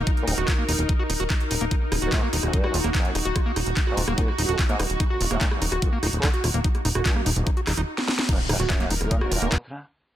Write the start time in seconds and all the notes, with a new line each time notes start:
Already playing: D#4 A#4
0.07 D#4, kick, closed hi-hat
0.17 closed hi-hat
0.27 D#1 D#4, open hi-hat
0.38 D#1 F#4, closed hi-hat
0.48 F4, kick, clap, closed hi-hat
0.58 A#3
0.69 D#1 D#4, open hi-hat
0.79 D#1, closed hi-hat
0.89 D#4, kick, closed hi-hat
0.99 F#4
1.10 D#1 D#4, open hi-hat
1.20 D#1 F#4, closed hi-hat
1.30 D#4, kick, clap, closed hi-hat
1.40 closed hi-hat
1.51 D#1 D#4, open hi-hat
1.61 D#1 A#3, closed hi-hat
1.71 D#4 F#4, kick, cross-stick, closed hi-hat
1.92 D#1 D#4, cross-stick, open hi-hat
2.02 D#1 F#4, closed hi-hat
2.12 F4, kick, cross-stick, clap, closed hi-hat
2.23 A#3
2.33 D#1 D#4, open hi-hat
2.43 D#1, cross-stick, closed hi-hat
2.53 D#4, kick, closed hi-hat
2.64 F#4, cross-stick
2.74 D#1 F4, open hi-hat
2.84 D#1 A#3, cross-stick, closed hi-hat
2.95 D#4, kick, clap, closed hi-hat
3.05 closed hi-hat
3.15 D#1 D#4, cross-stick, open hi-hat
3.25 D#1 F#4, closed hi-hat
3.36 F4, kick, cross-stick, closed hi-hat
3.46 A#3
3.56 D#1 D#4, cross-stick, open hi-hat
3.66 D#1, closed hi-hat
3.77 D#4, kick, clap, closed hi-hat
3.87 F#4, cross-stick
3.97 D#1 F4, open hi-hat
4.08 D#1 A#3, cross-stick, closed hi-hat
4.18 D#4, kick, closed hi-hat
4.28 cross-stick
4.38 D#1 D#4, open hi-hat
4.49 D#1 F#4, closed hi-hat
4.59 F4, kick, cross-stick, clap, closed hi-hat
4.69 A#3, closed hi-hat
4.79 D#1 D#4, cross-stick, open hi-hat
4.90 D#1, closed hi-hat
5.00 D#4, kick, cross-stick, closed hi-hat
5.10 F#4
5.21 D#1 F4, open hi-hat
5.31 D#1 A#3, cross-stick, closed hi-hat
5.41 D#4, kick, clap, closed hi-hat
5.51 cross-stick
5.62 D#1 D#4, open hi-hat
5.72 D#1 F#4, cross-stick, closed hi-hat
5.82 F4, kick, closed hi-hat
5.92 A#3
6.03 D#1 D#4, cross-stick, open hi-hat
6.13 D#1, closed hi-hat
6.23 D#4, kick, cross-stick, clap, closed hi-hat
6.34 F#4, closed hi-hat
6.44 D#1 F4, cross-stick, open hi-hat
6.54 D#1 A#3, closed hi-hat
6.64 D#4, kick, closed hi-hat
6.75 cross-stick, closed hi-hat
6.85 D#1 D#4, open hi-hat
6.95 D#1 F#4, cross-stick, closed hi-hat
7.05 F4, kick, clap, closed hi-hat
7.16 A#3, cross-stick
7.26 D#1 D#4, open hi-hat
7.36 D#1, closed hi-hat
7.47 D#4, kick, cross-stick, closed hi-hat
7.57 F#4, closed hi-hat
7.67 D#1 D#4, cross-stick, clap, open hi-hat
7.77 D#1 D#4, closed hi-hat
7.98 snare
8.08 snare
8.19 snare
8.29 D#4 A#4, kick, cross-stick, closed hi-hat, crash, impact
8.49 D#1 D#4, cross-stick, open hi-hat
8.60 D#1 F#4, closed hi-hat
8.70 F4, kick, cross-stick, clap, closed hi-hat
8.80 A#3, clap, closed hi-hat
8.90 D#1 D#4, open hi-hat
9.01 D#1, cross-stick, closed hi-hat
9.11 D#4, kick, closed hi-hat
9.21 F#4, cross-stick
9.32 D#1 F4, open hi-hat
9.42 D#1 A#3, cross-stick, closed hi-hat
9.52 D#4, kick, clap, closed hi-hat